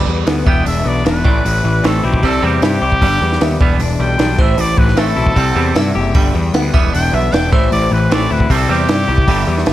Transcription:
Already playing: B4
0.07 E2 G2 D3 G3
0.26 D2 G2 D3 B3, snare, open hi-hat
0.45 E1 E2 E3 G3 B3 E5 G5, kick
0.65 E1 E3 G3 D4 E5, open hi-hat
0.85 B1 E3 G3 B3 D5
1.05 E1 E3 G3 D4 B4, snare, open hi-hat
1.24 A1 A2 E3 A3 D5, kick
1.45 A1 A2 E3, open hi-hat
1.64 A1 A2 E3
1.84 A1 A2 E3 A3 C4 A4, snare, open hi-hat
2.03 B1 A2 E3 E4 G4
2.14 kick
2.23 C2 C3 G3 C4 A4 C5, kick, open hi-hat
2.42 E2 C3 G3 C4 G4
2.62 G2 C3 G3 E4 G4, snare, open hi-hat
2.82 C2 C3 G3 G4
2.92 kick
3.01 G1 G2 D3 G3 D5, kick, open hi-hat
3.21 E2 G2 D3 G3
3.32 snare
3.41 D#2 G2 D3 B3 E5, snare, open hi-hat
3.61 E1 E2 E3 G3 B3 D5, kick
3.79 E1 E3 G3 D4, open hi-hat
4.00 B1 E3 G3 G5
4.19 B1 E3 G3 D4, snare, open hi-hat
4.38 A1 A2 E3 A3 C5 E5, kick
4.58 A1 A2 E3 D5, open hi-hat
4.77 A1 A2 E3 B4, kick
4.88 snare
4.96 A1 A2 E3 A3 C4 A4 E5, snare, open hi-hat
5.16 B1 A2 E3 E4
5.27 kick
5.35 C2 C3 G3 C4 F#5, kick, open hi-hat
5.55 E2 C3 G3 C4
5.75 G2 C3 G3 E4 E5, snare, open hi-hat
5.95 F#1 C3 G3 G4
6.14 G1 G2 D3 G3 G5, kick, open hi-hat
6.34 E2 G2 D3 G3
6.54 D2 G2 D3 B3 F#5, snare, open hi-hat
6.73 E1 E2 E3 G3 B3 E5, kick
6.93 E1 E3 G3 D4 G5, open hi-hat
7.13 B1 E3 G3 B3 E5
7.32 E1 E3 G3 D4 D5 G5, snare, open hi-hat
7.52 A1 A2 E3 A3 C5 E5, kick
7.71 A1 A2 E3 D5, open hi-hat
7.91 A1 A2 E3 B4
8.10 A1 A2 E3 A3 C4 D5, snare, open hi-hat
8.30 D2 A2 E3 E4 B4
8.40 kick
8.50 C2 C3 G3 C4 A4 E5, kick, open hi-hat
8.69 E2 C3 G3 C4 G4
8.89 G2 C3 G3 E4, snare, open hi-hat
9.08 C2 C3 G3 G4
9.18 kick
9.27 G1 G2 D3 G3 E5, kick, open hi-hat
9.47 E2 G2 D3 G3
9.58 snare
9.66 F#1 G2 D3 B3, snare, open hi-hat

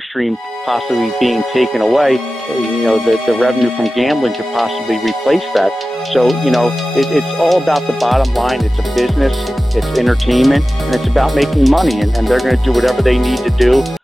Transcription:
0.31 G#4 F#5 B5
0.44 C#5, closed hi-hat
0.58 F#5
0.69 closed hi-hat
1.17 closed hi-hat
1.66 closed hi-hat
1.91 closed hi-hat
2.02 A#3 G4 D#5 C#6
2.15 closed hi-hat
2.37 G5, closed hi-hat
2.44 D#5
2.64 closed hi-hat
2.88 closed hi-hat
3.13 closed hi-hat
3.61 closed hi-hat
3.86 closed hi-hat
3.97 G#4 F#5 B5
4.10 closed hi-hat
4.30 C#5
4.35 closed hi-hat
4.59 closed hi-hat
4.79 F#5
5.08 closed hi-hat
5.57 closed hi-hat
5.81 closed hi-hat
5.92 E3 E5 D#6
6.05 closed hi-hat
6.30 closed hi-hat
6.54 closed hi-hat
6.78 closed hi-hat
7.03 closed hi-hat
7.52 closed hi-hat
7.76 closed hi-hat
8.00 closed hi-hat
8.11 F#5 B5, kick, tambourine
8.24 closed hi-hat, tambourine
8.35 G#3 F#4 G#4 B4 D#5, tambourine
8.49 G#3 F#4 G#4 B4 F#5, closed hi-hat, tambourine
8.60 kick, tambourine
8.74 tambourine
8.85 G#3 F#4 G#4 B4 D#5, tambourine
8.98 closed hi-hat, tambourine
9.09 G#3 F#4 G#4 B4 D#5, kick, tambourine
9.22 tambourine
9.33 tambourine
9.47 G#3 F#4 G#4 B4 D#5, closed hi-hat, tambourine
9.58 kick, tambourine
9.71 closed hi-hat, tambourine
9.82 D#3 A#3 G4 A#4 C#5 D#5 C#6, tambourine
9.95 closed hi-hat, tambourine
10.02 G5
10.06 kick, tambourine
10.20 D#5, closed hi-hat, tambourine
10.31 D#3 G4 A#4 C#5 D#5, tambourine
10.44 D#3 G4 A#4 C#5 D#5, closed hi-hat, tambourine
10.55 kick, tambourine
10.69 closed hi-hat, tambourine
10.80 D#3 G4 A#4 C#5 D#5, tambourine
10.93 closed hi-hat, tambourine
11.04 kick, tambourine
11.17 D#3 G4 A#4 C#5 D#5, tambourine
11.29 tambourine
11.42 D#3 G4 A#4 C#5 D#5, closed hi-hat, tambourine
11.53 kick, tambourine
11.66 closed hi-hat, tambourine
11.77 G#4 F#5 B5, tambourine
11.91 closed hi-hat, tambourine
12.02 kick, tambourine
12.12 C#5 F#5, closed hi-hat, tambourine
12.26 G#3 F#4 G#4 B4 D#5, tambourine
12.39 G#3 F#4 G#4 B4 F#5, closed hi-hat, tambourine
12.50 kick, tambourine
12.64 tambourine
12.74 G#3 F#4 G#4 B4 D#5, tambourine
12.88 closed hi-hat, tambourine
12.99 G#3 F#4 G#4 B4 D#5, kick, tambourine
13.12 tambourine
13.23 tambourine
13.37 G#3 F#4 G#4 B4 D#5, closed hi-hat
13.48 kick, tambourine
13.61 closed hi-hat, tambourine
13.72 E3 E4 G#4 B4 F#5 D#6, tambourine
13.86 closed hi-hat, tambourine

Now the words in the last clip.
stream possibly being taken away, uh, you know, the, the revenue from gambling could possibly replace that. So, you know, it, it's all about the bottom line. It's a business, it's entertainment, and it's about making money. And, and they're going to do whatever they need to do,